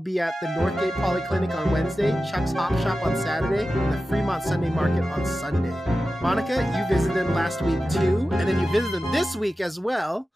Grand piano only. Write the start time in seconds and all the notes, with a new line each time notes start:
0.59 F2 F3 G#3 C4 G#4
0.95 C2 C3 F3 G#3 C4 G#4
1.30 F2 F3 G#3 C4 G#4
1.65 C2 C3 E3 G3 C4 G4
2.00 G1 G2 E3 G3 C4 G4
2.36 C2 C3 E3 G3 C4 G4
2.69 A#1 A#2 C#3 G3 A#3 G4
3.05 A#1 A#2 C#3 G3 A#3 G4
3.40 A#1 A#2 C#3 G3 A#3 G4
3.62 A1
3.66 A#1 B1
3.74 C2 C3 F3 G3 F4
4.09 C2 C3 E3 G3 E4
4.44 G1 G2 C3 E3 G3 E4
4.66 D2
4.71 D#2 E2
4.79 F2 C3 F3 G#3 F4
5.16 C2 C3 F3 G#3 F4
5.51 F2 C3 F3 G#3 F4
5.86 A#1 A#2 C#3 A#3 C4 F4
6.21 F1 F2 C#3 A#3 C4 F4
6.56 A#1 A#2 C#3 A#3 C4 F4
6.91 C2 C3 E3 A#3 C4 G4
7.25 G1 G2 E3 A#3 C4 G4
7.60 C2 C3 E3 A#3 C4 G4
7.82 D2 D#2
7.90 E2
7.94 C3 F3 G#3
8.31 C3 F3 G#3
8.48 C3 F3 G#3
9.02 F2 C4 F4 G#4